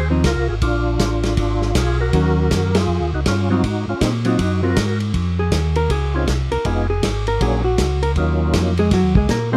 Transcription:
0.00 0.23 D#2 medium
0.10 0.23 F3 medium
0.10 0.23 C4 medium
0.10 0.23 D#4 medium
0.24 0.36 C#2 medium
0.24 0.47 F4 medium
0.24 0.47 A#4 medium
0.24 kick soft
0.24 snare medium
0.24 hi-hat pedal soft
0.24 ride medium
0.36 0.49 C2 medium
0.49 0.61 G#1 medium
0.49 0.55 F4 medium
0.49 0.55 G#4 medium
0.62 0.98 A#1 medium
0.62 1.71 D4 medium
0.62 1.76 F4 medium
0.62 kick soft
0.62 ride medium
0.99 1.36 A1 medium
0.99 kick soft
0.99 snare medium
0.99 hi-hat pedal medium
0.99 ride medium
1.23 snare soft
1.23 ride soft
1.37 1.74 G#1 medium
1.37 kick soft
1.37 ride medium
1.62 snare soft
1.75 2.12 B1 loud
1.75 1.98 F4 medium
1.75 2.00 G#4 medium
1.75 kick soft
1.75 snare medium
1.75 hi-hat pedal medium
1.75 ride medium
2.01 2.71 F#4 medium
2.01 2.77 A#4 medium
2.13 2.49 D#2 medium
2.13 2.70 D#3 medium
2.13 2.70 F#3 medium
2.13 2.70 C#4 medium
2.13 kick soft
2.13 ride medium
2.51 2.87 F#2 medium
2.51 kick soft
2.51 snare medium
2.51 hi-hat pedal medium
2.51 ride medium
2.75 3.11 F4 medium
2.75 3.10 G#4 loud
2.75 snare medium
2.75 ride medium
2.88 3.00 F2 medium
3.01 3.13 D#2 soft
3.13 3.25 C#2 medium
3.13 3.21 D#4 medium
3.13 3.20 F#4 medium
3.26 3.63 G2 medium
3.26 3.49 C#4 medium
3.26 3.49 F4 medium
3.26 kick soft
3.26 snare medium
3.26 hi-hat pedal medium
3.26 ride medium
3.50 3.62 F#3 medium
3.50 3.63 C4 medium
3.50 3.86 D#4 medium
3.50 3.63 F4 medium
3.50 3.85 F#4 medium
3.63 3.86 G#2 medium
3.63 kick soft
3.63 ride medium
3.87 3.94 G#2 soft
3.87 4.02 C#4 medium
3.87 4.01 F4 medium
4.01 4.38 A#2 medium
4.01 4.14 C4 medium
4.01 4.13 D#4 medium
4.01 kick soft
4.01 snare medium
4.01 hi-hat pedal medium
4.01 ride medium
4.25 4.37 F#3 medium
4.25 4.38 C4 medium
4.25 4.61 D#4 medium
4.25 4.38 F4 medium
4.25 4.61 F#4 medium
4.25 ride medium
4.38 4.75 F#2 medium
4.38 kick soft
4.38 ride medium
4.63 4.75 F#3 medium
4.63 4.75 C4 medium
4.63 4.76 F4 medium
4.63 4.99 F#4 medium
4.63 4.98 A#4 medium
4.76 5.13 G#2 medium
4.76 kick soft
4.76 snare medium
4.76 hi-hat pedal medium
4.76 ride medium
5.00 ride soft
5.14 5.51 F2 medium
5.14 kick soft
5.14 ride medium
5.39 5.74 G#4 medium
5.52 5.88 D#2 medium
5.52 kick soft
5.52 snare medium
5.52 hi-hat pedal medium
5.52 ride medium
5.75 5.90 A#4 medium
5.75 ride soft
5.89 6.26 C#2 medium
5.89 6.14 G#4 medium
5.89 kick soft
5.89 ride medium
6.14 6.27 C4 medium
6.14 6.27 C#4 medium
6.14 6.27 D#4 medium
6.14 6.52 F4 medium
6.14 6.27 F4 medium
6.14 6.27 G#4 medium
6.27 6.50 C2 medium
6.27 kick soft
6.27 snare medium
6.27 hi-hat pedal medium
6.27 ride medium
6.51 6.58 C2 soft
6.51 6.65 A#4 medium
6.51 ride soft
6.65 7.02 F1 medium
6.65 6.87 G#3 medium
6.65 6.87 B3 medium
6.65 6.87 D#4 medium
6.65 6.87 F4 soft
6.65 6.87 G#4 medium
6.65 kick soft
6.65 ride medium
6.90 7.25 G#4 medium
7.03 7.39 G#1 medium
7.03 kick soft
7.03 snare medium
7.03 hi-hat pedal medium
7.03 ride medium
7.27 7.41 A#4 loud
7.27 ride soft
7.40 7.77 A#1 medium
7.40 7.62 F#3 soft
7.40 7.62 A#3 soft
7.40 7.63 C#4 soft
7.40 7.63 D4 soft
7.40 7.63 G#4 medium
7.40 7.64 G#4 medium
7.40 kick soft
7.40 ride medium
7.64 8.00 F#4 medium
7.78 8.15 C#2 medium
7.78 kick soft
7.78 snare medium
7.78 hi-hat pedal medium
7.78 ride medium
8.03 8.11 A#4 medium
8.03 ride soft
8.16 8.52 D#2 medium
8.16 8.74 F#3 medium
8.16 8.74 A#3 soft
8.16 8.74 C#4 soft
8.16 8.74 D#4 soft
8.16 8.74 F4 medium
8.16 kick soft
8.16 ride soft
8.53 8.90 F2 medium
8.53 kick soft
8.53 snare medium
8.53 hi-hat pedal medium
8.53 ride medium
8.77 8.92 G#3 medium
8.77 8.92 G#4 medium
8.77 ride soft
8.91 9.04 F#2 medium
8.91 9.16 F#3 medium
8.91 9.16 F#4 medium
8.91 kick soft
8.91 snare soft
8.91 ride medium
9.03 9.16 D#2 soft
9.15 9.28 C#2 medium
9.15 9.30 G#3 medium
9.15 9.29 G#4 medium
9.15 kick soft
9.29 9.57 A#2 medium
9.29 9.53 A#3 medium
9.29 9.53 A#4 medium
9.29 kick soft
9.29 snare medium
9.29 hi-hat pedal medium
9.29 ride medium
9.53 9.57 G#3 medium
9.53 9.57 A#3 medium
9.53 9.57 B3 medium
9.53 9.57 C4 medium
9.53 9.57 C5 loud

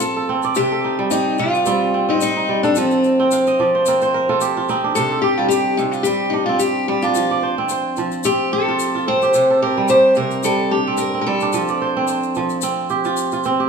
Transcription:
0.00 0.60 F3 medium
0.00 0.29 C4 medium
0.00 1.40 F4 medium
0.00 0.26 A4 medium
0.00 shaker medium
0.17 0.71 A4 medium
0.29 1.66 C4 medium
0.42 0.90 D5 medium
0.42 shaker soft
0.55 1.38 C3 medium
0.55 1.13 G4 medium
0.55 shaker soft
0.72 2.04 A4 medium
0.84 2.36 D#4 medium
0.99 1.65 G3 medium
1.11 1.36 D#4 medium
1.11 2.53 G4 medium
1.11 shaker medium
1.38 2.81 C3 medium
1.38 2.11 F4 medium
1.38 shaker soft
1.54 shaker soft
1.66 2.48 G3 medium
1.66 1.94 C4 medium
1.66 shaker medium
1.94 2.08 C4 medium
2.09 3.19 C4 medium
2.09 2.21 D#4 medium
2.21 2.61 D#4 medium
2.21 shaker medium
2.37 3.66 D#4 medium
2.49 2.81 G3 medium
2.63 2.76 D4 medium
2.63 3.94 A4 medium
2.63 shaker soft
2.75 3.58 F3 medium
2.75 4.38 C4 medium
2.75 shaker medium
2.91 shaker soft
3.04 shaker soft
3.19 3.88 C4 medium
3.19 4.13 G5 medium
3.31 4.32 F5 medium
3.31 shaker medium
3.47 4.54 D#5 medium
3.47 shaker soft
3.60 5.01 F3 medium
3.60 4.75 D5 medium
3.75 4.02 C5 medium
3.86 4.69 C4 medium
3.86 4.14 A#4 medium
3.86 shaker medium
4.01 5.21 C5 medium
4.01 shaker soft
4.14 5.18 A#4 medium
4.29 4.57 F4 medium
4.29 5.11 A4 medium
4.41 5.23 G4 medium
4.41 shaker medium
4.57 6.08 F4 medium
4.68 6.49 C4 medium
4.68 6.32 D#4 medium
4.68 shaker soft
4.84 6.33 D4 medium
4.95 5.77 C3 medium
4.95 5.21 A4 medium
4.95 shaker medium
5.12 6.43 A4 medium
5.22 5.37 G4 medium
5.22 5.51 G4 medium
5.37 6.05 G3 medium
5.37 5.48 F4 medium
5.49 5.75 G4 medium
5.49 6.93 G4 medium
5.49 shaker medium
5.77 7.20 C3 medium
5.77 5.82 D#4 medium
5.77 shaker soft
5.91 6.05 F4 medium
5.91 shaker soft
6.03 6.87 G3 medium
6.03 6.33 G4 medium
6.03 shaker medium
6.30 7.03 D4 medium
6.30 6.45 D#4 medium
6.46 7.58 C4 medium
6.46 6.60 F4 medium
6.59 6.85 G4 medium
6.59 shaker medium
6.88 7.20 G3 medium
6.88 7.04 G4 medium
7.02 8.72 D4 medium
7.02 7.54 F4 medium
7.02 shaker soft
7.15 7.97 F3 medium
7.15 shaker medium
7.31 8.42 D5 medium
7.43 7.70 C5 medium
7.58 8.25 C4 medium
7.69 8.90 C5 medium
7.69 shaker medium
7.96 9.39 F3 medium
7.96 shaker soft
8.12 shaker soft
8.24 9.07 C4 medium
8.24 8.53 G4 medium
8.24 shaker medium
8.52 9.22 G4 medium
8.52 9.03 A4 medium
8.68 8.95 F4 medium
8.79 shaker medium
8.95 10.46 F4 medium
9.08 10.87 C4 medium
9.08 9.62 C5 loud
9.22 9.62 G4 medium
9.22 shaker soft
9.34 10.16 C3 medium
9.34 shaker medium
9.50 10.82 A4 medium
9.62 9.90 G4 medium
9.62 9.87 A#4 medium
9.77 10.44 G3 medium
9.88 11.32 G4 medium
9.88 10.15 C5 medium
9.88 shaker medium
10.15 11.58 C3 medium
10.15 10.44 A#4 medium
10.15 shaker soft
10.31 shaker soft
10.43 11.26 G3 medium
10.43 10.72 A4 medium
10.43 shaker medium
10.71 11.42 D4 medium
10.71 10.99 G4 medium
10.87 11.14 C4 medium
10.97 11.20 A#4 medium
10.97 shaker medium
11.14 11.96 C4 medium
11.21 11.26 A#4 medium
11.26 11.58 G3 medium
11.26 12.58 A4 medium
11.40 13.10 D4 medium
11.40 shaker soft
11.53 12.35 F3 medium
11.53 shaker medium
11.68 12.80 D5 medium
11.68 shaker soft
11.82 12.09 C5 medium
11.97 12.63 C4 medium
12.08 13.28 C5 medium
12.08 shaker medium
12.23 shaker soft
12.35 13.69 F3 medium
12.35 shaker soft
12.49 shaker soft
12.61 13.45 C4 medium
12.61 shaker medium
12.89 13.59 G4 medium
12.89 shaker soft
13.04 13.32 F4 medium
13.04 shaker soft
13.17 shaker medium
13.31 13.69 F4 medium
13.31 shaker soft
13.44 13.69 C4 medium
13.44 shaker soft
13.60 13.69 G4 medium

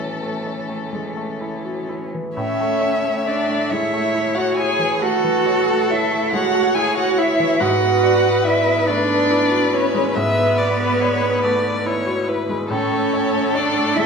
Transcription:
0.00 2.11 E3 soft
0.00 2.14 E3 soft
0.00 0.93 G#3 soft
0.00 0.22 A3 soft
0.00 2.11 C#4 soft
0.00 1.41 E4 soft
0.00 1.65 F#4 soft
0.00 1.89 A4 soft
0.00 0.36 C#5 soft
0.22 0.60 A3 soft
0.46 0.84 C#5 soft
0.69 1.07 A3 soft
0.93 1.16 G#3 soft
1.17 1.55 A3 soft
1.41 1.80 E4 soft
1.65 1.89 F#4 soft
1.89 2.27 E4 soft
2.14 2.37 E3 soft
2.36 4.99 A2 soft
2.36 3.22 C#4 medium
2.36 3.28 C#5 medium
2.36 3.73 E5 medium
2.61 2.96 A3 soft
2.81 3.17 C#5 soft
3.04 3.40 A3 soft
3.26 3.73 D4 medium
3.26 3.62 C#5 soft
3.26 3.72 D5 medium
3.49 3.84 A3 soft
3.70 3.93 G#3 soft
3.70 4.40 E4 medium
3.70 5.05 C#5 medium
3.70 4.36 E5 medium
3.93 4.28 A3 soft
4.15 4.49 E4 soft
4.35 4.58 F#4 soft
4.35 4.61 F#4 medium
4.35 4.56 F#5 medium
4.57 4.93 E4 soft
4.57 5.04 G#4 medium
4.57 5.01 G#5 medium
4.79 5.16 E3 soft
5.02 5.38 A3 soft
5.02 5.92 F#4 medium
5.02 6.34 A4 medium
5.02 5.92 F#5 medium
5.24 5.60 E3 soft
5.46 5.82 C#5 soft
5.68 6.03 A3 soft
5.90 6.36 E4 medium
5.90 6.25 C#5 soft
5.90 6.32 E5 medium
6.11 6.46 A3 soft
6.33 6.55 G#3 soft
6.33 6.78 F#4 medium
6.33 7.58 C#5 medium
6.33 6.76 F#5 medium
6.55 6.89 A3 soft
6.75 7.09 E4 soft
6.75 6.97 G#4 medium
6.75 6.96 G#5 medium
6.97 7.18 F#4 soft
6.97 7.20 F#4 medium
6.97 7.20 F#5 medium
7.18 7.62 E4 medium
7.18 7.52 E4 soft
7.18 7.62 E5 medium
7.40 7.61 E3 soft
7.61 10.12 G#2 medium
7.61 8.44 F#4 medium
7.61 10.17 B4 medium
7.61 8.46 F#5 medium
7.81 8.15 B3 soft
8.03 8.37 D5 soft
8.25 8.58 B3 soft
8.45 8.89 E4 medium
8.45 8.79 D5 soft
8.45 8.89 E5 medium
8.66 9.00 B3 soft
8.87 9.09 A3 soft
8.87 9.74 D4 medium
8.87 9.75 D5 medium
9.08 9.43 B3 soft
9.30 9.64 E4 soft
9.51 9.73 F#4 soft
9.72 10.17 C#4 medium
9.72 10.07 E4 soft
9.72 10.18 C#5 medium
9.95 10.28 G#3 soft
10.15 12.67 G#2 soft
10.15 12.28 B3 medium
10.15 12.29 B4 medium
10.15 10.59 E5 medium
10.38 10.72 B3 soft
10.58 11.02 D5 medium
10.58 10.93 D5 soft
10.80 11.14 B3 soft
11.01 11.42 C#5 medium
11.01 11.35 D5 soft
11.22 11.56 B3 medium
11.43 11.65 A3 soft
11.43 11.88 D5 medium
11.65 11.99 B3 soft
11.86 12.20 E4 soft
11.86 12.30 C#5 medium
12.07 12.28 F#4 soft
12.28 12.62 E4 medium
12.28 12.69 B4 medium
12.49 12.70 G#3 soft
12.68 14.06 A2 medium
12.68 13.54 C#4 medium
12.68 14.06 A4 medium
12.68 13.58 C#5 medium
12.92 13.26 A3 soft
13.13 13.47 C#5 medium
13.34 13.68 A3 soft
13.53 13.97 D4 medium
13.53 13.89 C#5 soft
13.53 13.98 D5 medium
13.75 14.06 A3 soft
13.95 14.06 G#3 soft
13.95 14.06 E4 medium
13.95 14.06 E5 medium

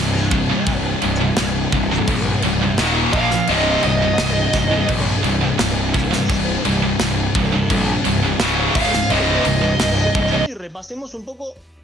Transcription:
0.00 0.50 C1 medium
0.00 0.29 C2 medium
0.00 0.29 G2 medium
0.00 0.65 C3 medium
0.31 0.50 C2 medium
0.31 0.50 G2 medium
0.31 kick medium
0.31 crash medium
0.51 0.67 C2 medium
0.51 0.67 G2 medium
0.67 0.93 C1 loud
0.67 0.99 C2 medium
0.67 1.00 G2 loud
0.67 1.71 C3 loud
0.67 kick loud
0.67 crash medium
1.02 1.29 C1 medium
1.02 1.20 C2 medium
1.02 1.20 G2 medium
1.02 crash medium
1.21 1.37 C2 medium
1.21 1.38 G2 medium
1.37 1.65 C1 medium
1.37 1.70 C2 medium
1.37 1.70 G2 medium
1.37 snare loud
1.37 crash medium
1.72 1.99 C1 medium
1.72 1.91 C2 medium
1.72 1.91 G2 medium
1.72 2.76 C3 loud
1.72 kick medium
1.72 crash medium
1.92 2.08 C2 medium
1.92 2.09 G2 medium
2.08 2.34 A#1 loud
2.08 2.41 C2 medium
2.08 2.41 G2 medium
2.08 kick loud
2.08 crash medium
2.42 2.70 C#1 medium
2.42 2.62 C2 medium
2.42 2.61 G2 medium
2.42 crash medium
2.62 2.79 C2 medium
2.62 2.79 G2 medium
2.78 3.06 D#1 medium
2.78 3.12 D#2 medium
2.78 3.12 A#2 loud
2.78 3.12 D#3 medium
2.78 snare loud
2.78 crash medium
3.13 3.40 A#1 medium
3.13 3.30 A#2 medium
3.13 3.30 F3 loud
3.13 3.30 A#3 medium
3.13 3.47 F5 loud
3.13 kick loud
3.13 crash medium
3.31 3.49 A#2 medium
3.31 3.49 F3 medium
3.31 snare soft
3.47 3.75 C1 loud
3.47 3.82 C2 medium
3.47 3.82 G2 loud
3.47 3.82 C3 loud
3.47 3.83 D#5 medium
3.47 crash medium
3.83 4.11 C1 medium
3.83 4.01 C2 medium
3.83 4.01 G2 medium
3.83 4.85 D#5 loud
3.83 crash medium
4.02 4.17 C2 medium
4.02 4.18 G2 medium
4.18 4.46 C1 medium
4.18 4.51 C2 medium
4.18 4.51 G2 medium
4.18 snare loud
4.18 crash medium
4.53 4.80 C1 medium
4.53 4.72 C2 medium
4.53 4.71 G2 medium
4.53 5.58 C3 medium
4.53 kick medium
4.53 snare soft
4.53 crash medium
4.73 4.89 C2 medium
4.73 4.90 G2 medium
4.88 5.15 A#1 medium
4.88 5.21 C2 medium
4.88 5.22 G2 medium
4.88 kick medium
4.88 crash medium
5.24 5.51 C1 medium
5.24 5.42 C2 medium
5.24 5.42 G2 medium
5.24 crash medium
5.43 5.60 C2 medium
5.43 5.60 G2 medium
5.59 6.13 C1 medium
5.59 5.92 C2 medium
5.59 5.92 G2 medium
5.59 6.28 C3 medium
5.59 snare loud
5.59 crash medium
5.94 6.12 C2 medium
5.94 6.12 G2 medium
5.94 kick medium
5.94 crash medium
6.13 6.29 C2 medium
6.13 6.30 G2 medium
6.13 snare soft
6.29 6.56 C1 loud
6.29 6.62 C2 medium
6.29 6.62 G2 medium
6.29 7.33 C3 medium
6.29 kick loud
6.29 crash medium
6.65 6.92 C1 medium
6.65 6.82 C2 medium
6.65 6.82 G2 medium
6.65 crash medium
6.83 6.99 C2 medium
6.83 6.99 G2 medium
7.00 7.27 C1 medium
7.00 7.32 C2 medium
7.00 7.32 G2 medium
7.00 snare loud
7.00 crash medium
7.35 7.61 C1 medium
7.35 7.53 C2 medium
7.35 7.52 G2 medium
7.35 8.38 C3 medium
7.35 kick medium
7.35 crash medium
7.54 7.70 C2 medium
7.54 7.70 G2 medium
7.70 7.96 A#1 loud
7.70 8.02 C2 medium
7.70 8.02 G2 medium
7.70 kick medium
7.70 crash medium
8.05 8.32 C1 medium
8.05 8.24 C2 medium
8.05 8.23 G2 medium
8.05 crash medium
8.24 8.41 C2 medium
8.24 8.41 G2 medium
8.40 8.67 C#1 medium
8.40 8.74 C#2 medium
8.40 8.74 G#2 medium
8.40 8.74 C#3 loud
8.40 snare loud
8.40 crash medium
8.75 9.02 C#1 medium
8.75 8.92 C#2 medium
8.75 8.92 G#2 medium
8.75 8.92 C#3 medium
8.75 9.10 F5 loud
8.75 kick loud
8.75 crash loud
8.93 9.11 C#2 medium
8.93 9.11 G#2 medium
8.93 snare soft
9.10 9.37 C1 loud
9.10 9.44 C2 loud
9.10 9.44 G2 loud
9.10 9.44 C3 loud
9.10 9.43 D#5 medium
9.10 crash medium
9.45 9.72 C1 medium
9.45 9.63 C2 medium
9.45 9.62 G2 medium
9.45 10.46 D#5 medium
9.45 crash medium
9.64 9.80 C2 medium
9.64 9.81 G2 medium
9.80 10.07 C1 medium
9.80 10.12 C2 medium
9.80 10.13 G2 medium
9.80 snare loud
9.80 crash medium
10.15 10.41 C1 medium
10.15 10.33 C2 medium
10.15 10.33 G2 medium
10.15 10.46 C3 medium
10.15 kick medium
10.15 crash medium
10.34 10.46 C2 medium
10.34 10.46 G2 medium

